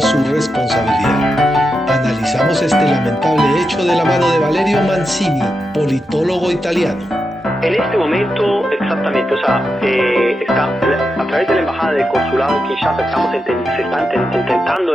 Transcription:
<<
  \new Staff \with { instrumentName = "Upright piano" } { \time 2/4 \key g \major \tempo 4 = 89 <c'' e''>8. <d'' fis''>16 <e'' g''>16 <fis'' a''>8 <e'' g''>16 | <d'' fis''>16 <fis'' a''>8 <c'' e''>8 <d'' fis''>16 <c'' e''>16 <b' d''>16 | <d'' fis''>16 <e'' g''>8 <fis'' a''>16 <g'' b''>8. <fis'' a''>16 | <e'' g''>16 <g'' b''>8 <fis'' a''>16 <e'' g''>8. <d'' fis''>16 |
<d'' g''>2~ | <d'' g''>8 <d'' fis''>8 <c'' e''>16 <b' d''>16 <c'' e''>8~ | \key c \major <c'' e''>16 <b' d''>8 <a' c''>8 <b' d''>16 <c'' e''>16 <a' c''>16 | <c'' e''>16 <b' d''>8 <a' c''>16 <g' c''>8 <c'' e''>16 <b' d''>16 |
<g' c''>16 <c'' e''>8 <e'' g''>16 <c'' e''>8. <d'' f''>16 | <e'' g''>8 <g'' b''>8 <f'' a''>16 <e'' g''>16 <f'' a''>8~ | <f'' a''>16 <e'' g''>8 <d'' f''>8 <e'' g''>16 <f'' a''>16 <d'' f''>16 | }
  \new Staff \with { instrumentName = "Upright piano" } { \clef bass \time 2/4 \key g \major <a, c'>8 <a c' e'>8 e,8 <cis, cis>8 | <d fis'>8 <fis c' d'>8 a,8 <fis c' d'>8 | <g, b>8 <g b d'>8 d,8 <g b d'>8 | <c e'>8 <g c' e'>8 <d fis'>8 <fis c' d'>8 |
<g, b>8 <g b d'>8 d,8 <g b d'>8 | <g, b>8 <a,, a,>8 <c, c>8 <b,, b,>8 | \key c \major <c, c>8 <g c' e'>8 <g,, g,>8 <g c' e'>8 | <c, c>8 <g,, g,>8 <g c' e'>8 <c, c>8 |
<e, e>8 <g c' e'>8 <e, e>8 <g c' e'>8 | <e, e>8 <g c' e'>8 <e, e>8 <g c' e'>8 | <f, f>8 <f c' a'>8 <c, c>8 <f c' a'>8 | }
>>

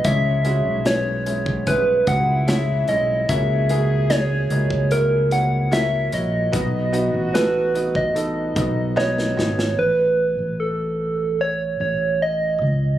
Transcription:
<<
  \new Staff \with { instrumentName = "Soft synth lead" } { \time 4/4 \key a \lydian \tempo 4 = 74 e''4 cis''4 b'8 fis''8 e''8 dis''8 | e''4 cis''4 ais'8 fis''8 e''8 dis''8~ | dis''4 b'8. dis''4~ dis''16 cis''4 | b'4 a'4 cis''8 cis''8 dis''4 | }
  \new Staff \with { instrumentName = "Felt piano" } { \time 4/4 \key a \lydian <gis cis' e' cis''>8 <gis cis' e' fis'>8 <gis cis' e' b'>8 <gis cis' e' cis''>8 <gis cis' e' cis''>8 <gis cis' e' fis'>8 <gis cis' e' cis''>8 <gis cis' e' cis''>8 | <ais e' fis' cis''>8 <ais e' fis' gis'>8 <ais e' fis' gis'>8 <ais e' fis' dis''>8 <ais e' fis' cis''>8 <ais e' fis' cis''>8 <ais e' fis' cis''>8 <ais e' fis' cis''>8 | <b dis' fis' dis''>8 <b dis' fis' dis''>8 <b dis' fis' a'>8 <b dis' fis' dis''>8 <b dis' fis' a'>8 <b dis' fis' dis''>8 <b dis' fis' dis''>8 <b dis' fis' dis''>8 | r1 | }
  \new Staff \with { instrumentName = "Felt piano" } { \clef bass \time 4/4 \key a \lydian gis,4. r2 r8 | cis4. r2 r8 | r1 | r1 | }
  \new Staff \with { instrumentName = "French horn section" } { \time 4/4 \key a \lydian cis'4. r8 e'2 | gis'2.~ gis'8 r8 | fis'2 dis'4. r8 | r1 | }
  \new Staff \with { instrumentName = "Fingered electric bass" } { \clef bass \time 4/4 \key a \lydian cis,8. b,,4.~ b,,16 cis,4 b,,8 | cis,4. cis,2 ais,,8 | b,,8. a,,4.~ a,,16 b,,4 gis,,8 | a,,8. a,,4.~ a,,16 a,,4 cis,8 | }
  \new DrumStaff \with { instrumentName = "Drums" } \drummode { \time 4/4 <hh bd>8 hh8 <hh sn>8 hh16 bd16 <hh bd>8 <hh bd>8 <hh sn>8 hh8 | <hh bd>8 hh8 <hh sn>8 hh16 bd16 hh8 hh8 <hh sn>8 hh8 | <hh bd>8 hh8 <hh sn>8 hh16 bd16 hh8 <hh bd>8 sn16 sn16 sn16 sn16 | r4 r4 r4 r4 | }
>>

